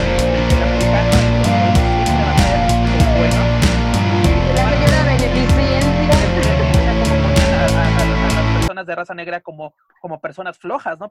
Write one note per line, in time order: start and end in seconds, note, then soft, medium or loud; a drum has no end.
0.00 0.17 F1 medium
0.00 0.20 A#2 medium
0.00 1.12 A#2 medium
0.00 0.20 F3 loud
0.00 0.21 F3 loud
0.00 0.23 A#3 loud
0.00 0.21 F4 medium
0.00 0.55 C5 loud
0.05 0.20 A#3 medium
0.05 0.21 D4 medium
0.18 0.47 A#1 medium
0.18 0.67 A#2 medium
0.18 0.38 F3 medium
0.18 muted overdriven electric guitar stroke medium
0.18 open hi-hat medium
0.23 0.34 A#3 medium
0.34 0.64 A#3 medium
0.34 0.66 A#3 medium
0.34 0.65 D4 medium
0.34 0.64 F4 medium
0.38 0.68 F3 medium
0.50 0.79 A#1 loud
0.50 1.46 D5 loud
0.50 kick loud
0.50 open hi-hat medium
0.64 0.83 A#3 medium
0.64 0.81 A#3 medium
0.64 0.83 D4 medium
0.64 0.84 F4 medium
0.69 0.83 F3 medium
0.81 1.10 A#1 medium
0.81 1.10 A#2 medium
0.81 1.12 F3 medium
0.81 1.00 F3 medium
0.81 1.12 A#3 medium
0.81 0.95 A#3 medium
0.81 1.13 D4 medium
0.81 1.14 F4 medium
0.81 open hi-hat medium
0.96 1.14 A#3 medium
1.00 1.13 F3 medium
1.11 1.42 A#1 loud
1.11 1.42 A#2 medium
1.11 1.74 A#2 medium
1.11 1.43 F3 loud
1.11 1.32 F3 medium
1.11 1.44 A#3 medium
1.11 1.27 A#3 loud
1.11 1.45 D4 loud
1.11 1.46 F4 medium
1.11 kick loud
1.11 snare loud
1.11 open hi-hat loud
1.29 1.45 F3 medium
1.29 1.46 A#3 medium
1.43 1.73 G2 loud
1.43 1.73 A#2 medium
1.43 1.75 F3 medium
1.43 1.76 F3 medium
1.43 1.61 A#3 medium
1.43 1.59 D4 medium
1.43 1.59 F4 medium
1.43 1.76 F5 loud
1.43 open hi-hat medium
1.47 1.77 A#3 medium
1.59 1.75 A#3 medium
1.59 1.76 D4 medium
1.59 1.77 F4 medium
1.74 2.04 A#1 loud
1.74 2.06 A#2 loud
1.74 2.35 A#2 medium
1.74 2.06 F3 loud
1.74 2.08 F3 loud
1.74 2.06 A#3 loud
1.74 2.09 A#3 loud
1.74 2.07 D4 loud
1.74 2.09 F4 loud
1.74 2.40 G5 loud
1.74 kick loud
1.74 open hi-hat loud
2.06 2.36 D2 medium
2.06 2.35 A#2 medium
2.06 2.37 F3 medium
2.06 2.26 F3 medium
2.06 2.37 A#3 medium
2.06 2.37 D4 medium
2.06 2.38 F4 medium
2.06 open hi-hat medium
2.10 2.22 A#3 loud
2.23 2.38 F3 medium
2.23 2.39 A#3 medium
2.36 2.67 F1 loud
2.36 2.84 A#2 loud
2.36 2.66 A#2 medium
2.36 2.68 F3 loud
2.36 2.69 F3 medium
2.36 2.55 A#3 loud
2.36 2.54 D4 loud
2.36 2.53 F4 loud
2.36 3.00 F5 loud
2.36 kick loud
2.36 snare loud
2.36 open hi-hat medium
2.40 2.70 A#3 medium
2.53 2.68 A#3 medium
2.53 2.68 D4 medium
2.53 2.69 F4 medium
2.68 2.98 A#1 medium
2.68 3.15 A#2 medium
2.68 2.85 F3 medium
2.68 2.82 A#3 medium
2.68 muted overdriven electric guitar stroke soft
2.68 open hi-hat medium
2.83 3.17 F3 medium
2.83 3.13 A#3 medium
2.83 3.16 D4 medium
2.83 3.14 F4 medium
2.87 3.17 A#3 medium
2.87 snare soft
3.00 3.29 A#1 loud
3.00 3.90 D5 loud
3.00 kick loud
3.00 open hi-hat medium
3.14 3.31 F3 medium
3.14 3.32 A#3 medium
3.14 3.33 D4 medium
3.14 3.33 F4 medium
3.18 3.31 A#3 medium
3.30 3.60 A#1 medium
3.30 3.59 A#2 medium
3.30 3.62 F3 medium
3.30 3.48 F3 medium
3.30 3.63 A#3 medium
3.30 3.45 A#3 medium
3.30 3.64 D4 medium
3.30 open hi-hat medium
3.34 3.64 F4 medium
3.46 3.62 F3 medium
3.46 3.63 A#3 medium
3.61 3.91 A#1 loud
3.61 3.92 A#2 medium
3.61 4.23 A#2 medium
3.61 3.79 F3 loud
3.61 3.93 F3 loud
3.61 3.94 A#3 medium
3.61 3.76 A#3 loud
3.61 kick loud
3.61 snare loud
3.61 open hi-hat medium
3.65 3.95 D4 medium
3.65 3.96 F4 loud
3.77 3.93 F3 medium
3.77 3.95 A#3 medium
3.93 4.22 G2 loud
3.93 4.23 A#2 medium
3.93 4.23 F3 medium
3.93 4.24 F3 medium
3.93 4.11 A#3 medium
3.93 4.24 A#3 medium
3.93 4.10 D4 medium
3.93 open hi-hat medium
3.97 4.09 F4 medium
4.10 4.25 A#3 medium
4.10 4.24 D4 medium
4.10 4.24 F4 medium
4.23 4.53 F1 loud
4.23 4.53 F2 loud
4.23 4.55 C3 loud
4.23 4.54 F3 loud
4.23 4.56 F3 loud
4.23 4.56 A3 loud
4.23 4.56 C4 loud
4.23 4.58 F4 loud
4.23 4.92 D5 loud
4.23 kick loud
4.23 open hi-hat medium
4.54 4.85 A#1 loud
4.54 4.84 F2 medium
4.54 4.72 C3 medium
4.54 4.85 F3 medium
4.54 4.68 F3 medium
4.54 4.87 A3 medium
4.54 4.88 C4 medium
4.54 open hi-hat medium
4.59 4.89 F4 medium
4.69 4.87 F3 medium
4.74 4.86 C3 medium
4.85 5.16 C2 loud
4.85 5.15 F2 medium
4.85 5.17 C3 loud
4.85 5.17 F3 loud
4.85 5.19 F3 loud
4.85 5.05 A3 loud
4.85 5.03 C4 loud
4.85 kick loud
4.85 snare loud
4.85 open hi-hat medium
4.90 5.01 F4 loud
4.90 5.20 C5 loud
5.03 5.18 A3 medium
5.03 5.17 C4 medium
5.03 5.17 F4 medium
5.17 5.47 F1 medium
5.17 5.64 F2 medium
5.17 5.35 C3 medium
5.17 5.32 F3 medium
5.17 muted overdriven electric guitar stroke soft
5.17 open hi-hat medium
5.23 6.18 D5 loud
5.32 5.64 F3 medium
5.32 5.66 A3 medium
5.32 5.64 C4 medium
5.32 5.62 F4 medium
5.32 snare soft
5.37 5.67 C3 medium
5.49 5.78 F1 medium
5.49 kick loud
5.49 open hi-hat medium
5.63 5.83 F3 medium
5.63 5.80 A3 medium
5.63 5.80 C4 medium
5.63 5.81 F4 medium
5.69 5.81 C3 medium
5.79 6.09 F1 loud
5.79 6.10 F2 medium
5.79 5.98 C3 medium
5.79 6.10 F3 medium
5.79 6.12 A3 medium
5.79 6.12 C4 medium
5.79 6.13 F4 medium
5.79 open hi-hat medium
5.84 5.94 F3 medium
5.95 6.12 C3 medium
5.95 6.13 F3 medium
6.11 6.41 F1 loud
6.11 6.40 F2 loud
6.11 6.29 C3 medium
6.11 6.41 F3 loud
6.11 6.26 F3 loud
6.11 6.43 A3 medium
6.11 6.43 C4 medium
6.11 6.44 F4 medium
6.11 kick loud
6.11 snare loud
6.11 open hi-hat medium
6.16 6.50 C5 loud
6.27 6.42 C3 medium
6.27 6.44 F3 medium
6.41 6.72 D2 medium
6.41 6.72 F2 medium
6.41 6.71 C3 medium
6.41 6.72 F3 medium
6.41 6.73 F3 medium
6.41 6.61 A3 medium
6.41 6.59 C4 medium
6.41 6.57 F4 medium
6.41 open hi-hat medium
6.48 8.64 C#5 loud
6.58 6.75 A3 medium
6.58 6.73 C4 medium
6.58 6.72 F4 medium
6.71 7.03 A1 medium
6.71 7.03 A2 loud
6.71 7.36 A2 medium
6.71 7.04 E3 loud
6.71 7.06 A3 loud
6.71 kick loud
6.71 open hi-hat medium
6.76 7.05 A3 loud
6.76 7.06 C#4 loud
6.76 7.07 E4 loud
7.04 7.34 D2 medium
7.04 7.34 A2 medium
7.04 7.36 E3 medium
7.04 7.22 E3 medium
7.04 7.37 A3 medium
7.04 7.18 A3 medium
7.04 7.38 C#4 loud
7.04 open hi-hat medium
7.08 7.39 E4 medium
7.19 7.36 E3 medium
7.19 7.37 A3 medium
7.35 7.65 E1 medium
7.35 7.65 A2 medium
7.35 7.84 A2 loud
7.35 7.67 E3 loud
7.35 7.68 A3 loud
7.35 7.54 A3 loud
7.35 kick loud
7.35 snare loud
7.35 open hi-hat loud
7.39 7.53 C#4 loud
7.39 7.51 E4 loud
7.52 7.67 A3 medium
7.52 7.68 C#4 medium
7.52 7.68 E4 medium
7.66 7.97 A1 medium
7.66 8.14 A2 medium
7.66 7.84 E3 medium
7.66 7.80 A3 medium
7.66 muted overdriven electric guitar stroke soft
7.66 open hi-hat medium
7.82 8.16 E3 medium
7.82 8.13 A3 medium
7.82 8.16 A3 medium
7.82 8.15 C#4 medium
7.82 8.14 E4 medium
7.82 snare soft
7.99 8.28 A1 medium
7.99 open hi-hat medium
8.14 8.30 E3 medium
8.14 8.31 A3 medium
8.14 8.30 A3 medium
8.14 8.31 C#4 medium
8.14 8.32 E4 medium
8.29 8.60 A1 medium
8.29 8.60 A2 medium
8.29 8.60 E3 medium
8.29 8.48 E3 medium
8.29 8.61 A3 medium
8.29 8.44 A3 medium
8.29 8.61 C#4 medium
8.29 8.62 E4 medium
8.29 open hi-hat medium
8.45 8.62 E3 medium
8.45 8.63 A3 medium
8.61 8.68 A1 loud
8.61 8.68 A2 loud
8.61 8.68 A2 medium
8.61 8.68 E3 medium
8.61 8.68 E3 loud
8.61 8.68 A3 medium
8.61 8.68 A3 loud
8.61 8.68 C#4 loud
8.61 8.68 E4 loud
8.61 open hi-hat medium